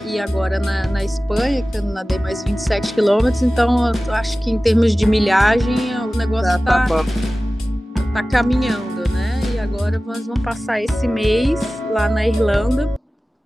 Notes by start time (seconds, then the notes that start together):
Already playing: B3 D#4 E4 G#4
0.27 C#2, closed hi-hat
0.63 closed hi-hat
0.84 G#1, kick
1.00 closed hi-hat
1.36 snare, closed hi-hat
1.73 G#1, closed hi-hat
2.10 C#2 B3 D#4 E4 F#4, kick, closed hi-hat
2.46 kick, closed hi-hat
2.67 B3 D#4 E4, kick
2.71 G#4
2.83 snare, closed hi-hat
3.03 closed hi-hat
3.20 C#2, kick, open hi-hat
3.56 closed hi-hat
3.77 closed hi-hat
3.93 G#1, snare, closed hi-hat
4.14 closed hi-hat
4.30 closed hi-hat
4.66 E2, closed hi-hat
5.03 C#2 A3 C#4 F#4 G#4, kick, closed hi-hat
5.40 kick, closed hi-hat
5.58 A3 C#4 F#4, kick
5.63 A4
5.76 snare, closed hi-hat
6.13 C#2, closed hi-hat
6.50 closed hi-hat
6.70 G#1, kick
6.86 snare, closed hi-hat
6.96 snare, closed hi-hat
7.07 snare, closed hi-hat
7.15 snare, closed hi-hat
7.22 snare, closed hi-hat
7.60 G#1, closed hi-hat
7.95 C#2 A3 C#4 F#4 G#4, kick, closed hi-hat
8.32 kick, closed hi-hat
8.52 A3 C#4 F#4 A4, kick
8.69 snare, closed hi-hat
8.90 closed hi-hat
9.05 C#2, kick, open hi-hat
9.42 G#1, snare, closed hi-hat
9.78 E2, closed hi-hat
10.14 closed hi-hat
10.36 kick
10.51 closed hi-hat
10.88 C#2 B3 D#4 E4 F#4 C#5, kick, closed hi-hat
11.23 kick, closed hi-hat
11.44 B3 C#4 E4 G#4, kick
11.60 E5, snare, closed hi-hat
11.98 C#2, closed hi-hat
12.34 C#5, closed hi-hat
12.54 G#1, kick
12.71 closed hi-hat